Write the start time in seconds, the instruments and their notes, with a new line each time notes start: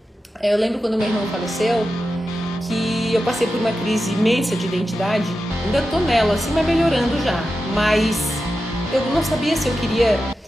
1.00 overdriven electric guitar F2 C3 F3 A3 C4 F4
1.43 overdriven electric guitar F3 A3 C4 F4
1.56 overdriven electric guitar F2 C3 F3 A3 C4 F4
1.86 overdriven electric guitar F3 A3 C4 F4
2.01 muted overdriven electric guitar stroke
2.28 overdriven electric guitar F3 A3 C4 F4
2.42 overdriven electric guitar F3 A3 C4 F4
2.57 muted overdriven electric guitar stroke
2.70 overdriven electric guitar F2 C3 F3 A3 C4 F4
2.84 overdriven electric guitar F3 A3 C4 F4
3.12 overdriven electric guitar F3 A3 C4 F4
3.25 overdriven electric guitar A#2 F3 A#3 D4 F4
3.67 overdriven electric guitar A#3 D4 F4
3.82 overdriven electric guitar A#2 F3 A#3 D4 F4
4.09 overdriven electric guitar F3 A#3 D4 F4
4.23 muted overdriven electric guitar stroke
4.50 overdriven electric guitar A#3 D4 F4
4.66 overdriven electric guitar F3 A#3 D4 F4
4.79 muted overdriven electric guitar stroke
4.93 overdriven electric guitar A#2 F3 A#3 D4 F4
5.07 overdriven electric guitar A#3 D4 F4
5.35 overdriven electric guitar A#3 D4 F4
5.50 fingered electric bass F1, overdriven electric guitar F2 C3 F3 A3 C4 F4
5.78 overdriven electric guitar F2 C3 F3 A3 C4 F4
5.93 fingered electric bass F1
6.06 overdriven electric guitar F2 C3 F3 A3 C4 F4
6.20 fingered electric bass F1
6.32 overdriven electric guitar F2 C3 F3 A3 C4 F4
6.48 fingered electric bass F1
6.61 fingered electric bass F1, overdriven electric guitar F2 C3 F3 A3 C4 F4
6.77 fingered electric bass D2
6.89 overdriven electric guitar F2 C3 F3 A3 C4 F4
7.06 fingered electric bass C2
7.16 overdriven electric guitar F2 C3 F3 A3 C4 F4
7.44 fingered electric bass F1, overdriven electric guitar F2 C3 F3 A3 C4 F4
7.72 fingered electric bass A#1, overdriven electric guitar A#2 F3 A#3 D4 F4
8.00 overdriven electric guitar A#2 F3 A#3 D4 F4
8.16 fingered electric bass D2
8.29 overdriven electric guitar A#2 F3 A#3 D4 F4
8.45 fingered electric bass A#1
8.57 overdriven electric guitar A#2 F3 A#3 D4 F4
8.73 fingered electric bass A#1
8.85 overdriven electric guitar A#2 F3 A#3 D4 F4, fingered electric bass A#2
8.99 fingered electric bass A#2
9.14 fingered electric bass G1, overdriven electric guitar A#2 F3 A#3 D4 F4
9.41 overdriven electric guitar A#2 F3 A#3 D4 F4
9.56 fingered electric bass G1
9.69 overdriven electric guitar A#2 F3 A#3 D4 F4
9.96 fingered electric bass C2, overdriven electric guitar C3 G3 C4 E4
10.25 overdriven electric guitar C3 G3 C4 E4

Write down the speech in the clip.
eu lembro quando meu irmão faleceu, que eu passei por uma crise imensa de identidade. Ainda tô nela, assim, mas melhorando já. Mas eu não sabia se eu queria